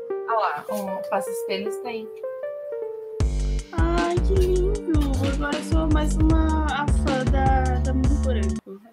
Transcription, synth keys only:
0.10 G4
0.30 A4
0.69 C5
0.88 D5
1.17 C5
1.27 A#4
1.66 G4
1.85 A4
2.23 C5
2.43 D5
2.72 A#4
2.82 A4

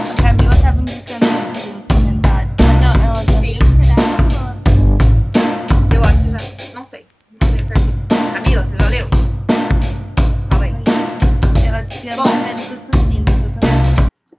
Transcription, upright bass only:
0.19 G1
0.52 D2
1.90 D2
2.59 C2
3.61 C2
4.66 G1
5.00 A1
5.71 G1
6.04 D2
12.93 D2
13.62 C2

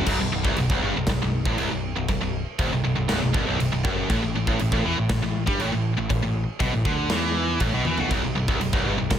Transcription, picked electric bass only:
0.07 B0
0.21 B0
0.33 B0
0.45 C1
0.58 B0
0.70 B0
0.83 G1
0.95 B0
1.07 B0
1.22 B0
1.46 A1
1.59 C1
1.71 B0
1.96 B0
2.09 B0
2.21 B0
2.59 D1
2.72 B0
2.85 B0
2.97 B0
3.11 B0
3.23 B0
3.34 C1
3.47 B0
3.60 B0
3.73 B0
3.85 F#1
4.10 A1
4.24 A1
4.35 A1
4.47 A1
4.61 A1
4.72 A1
4.85 E2
4.98 A1
5.10 A1
5.23 A1
5.48 G2
5.60 A1
5.73 A1
5.98 A1
6.10 A1
6.23 A1
6.60 B1
6.73 A1
6.85 D2
7.11 E2
7.61 A1
7.74 B1
7.86 E2
8.00 B1
8.11 B0
8.25 B0
8.38 B0
8.48 C1
8.63 B0
8.73 B0
8.88 G1
9.00 B0
9.11 B0

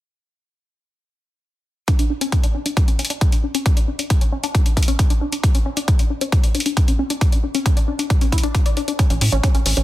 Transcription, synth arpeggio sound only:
1.88 D4
1.99 D4
2.10 D4
2.21 C#4
2.32 C#4
2.43 D4
2.55 D4
2.66 D4
2.77 D4
2.88 C#4
2.99 C#4
3.10 D4
3.21 D4
3.32 D4
3.43 D4
3.55 C#4
3.66 C#4
3.77 D4
3.88 D4
3.99 D4
4.10 D4
4.21 C#4
4.32 C#4
4.44 D4
4.55 D4
4.66 D4
4.77 D4
4.88 C#4
4.99 C#4
5.10 D4
5.21 D4
5.32 D4
5.44 D4
5.55 C#4
5.66 C#4
5.77 D4
5.88 D4
5.99 D4
6.10 D4
6.21 C#4
6.32 C#4
6.44 D4
6.55 D4
6.66 D4
6.77 D4
6.88 C#4
6.99 C#4
7.10 D4
7.21 D4
7.32 D4
7.44 D4
7.55 C#4
7.66 C#4
7.77 D4
7.88 D4
7.99 D4
8.10 D4
8.21 C#4
8.32 E4
8.44 D4
8.55 F4
8.66 D5
8.77 D4
8.88 D4
8.99 C#4
9.10 C#4
9.21 C#4
9.32 C#4
9.44 C#4
9.55 C#4
9.66 C#4
9.77 C#4

